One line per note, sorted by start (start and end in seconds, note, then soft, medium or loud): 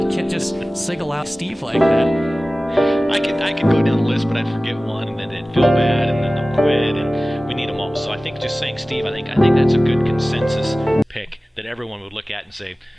0.00 1.72 F2 soft
0.00 1.73 F3 soft
0.00 1.74 G3 soft
0.00 1.74 A3 soft
0.00 1.75 C4 soft
0.00 1.74 D4 soft
0.00 1.75 F4 soft
0.00 1.73 G4 soft
0.00 1.76 A4 soft
0.00 1.77 D5 medium
1.73 3.66 E2 soft
1.73 3.62 E3 soft
1.73 3.64 A#3 soft
1.73 2.76 D4 soft
1.73 1.80 G4 soft
1.81 2.70 E4 medium
1.81 2.70 G4 medium
1.81 2.70 A#4 medium
1.81 2.70 E5 medium
2.77 3.66 D4 medium
2.77 3.65 G4 medium
2.77 3.66 A#4 medium
2.77 3.65 D5 medium
3.62 5.54 A2 medium
3.62 5.55 E3 soft
3.62 5.56 A#3 soft
3.62 5.56 C#4 medium
3.67 5.55 G4 medium
5.56 9.35 D2 soft
5.56 9.36 A2 soft
5.56 9.37 F3 soft
5.56 9.38 C4 soft
5.56 5.62 F4 soft
5.56 6.57 G4 medium
5.62 6.51 F4 medium
5.62 6.50 C5 medium
5.62 6.51 D5 medium
5.62 6.50 F5 medium
6.58 7.46 D4 soft
6.58 7.46 G4 medium
6.58 7.47 A4 medium
6.58 7.46 D5 medium
7.95 8.63 D5 soft
8.42 9.17 C5 soft
8.91 9.58 A4 soft
9.36 11.02 D2 medium
9.36 10.94 A2 medium
9.36 11.02 F3 soft
9.36 11.02 C4 medium
9.40 11.02 F4 soft
9.40 11.02 G4 medium
10.41 10.68 C5 medium
10.64 10.95 E4 soft
10.87 11.02 A4 medium
10.95 11.02 A2 soft
10.95 11.02 D3 soft
10.95 11.02 A3 soft
10.95 11.02 D4 soft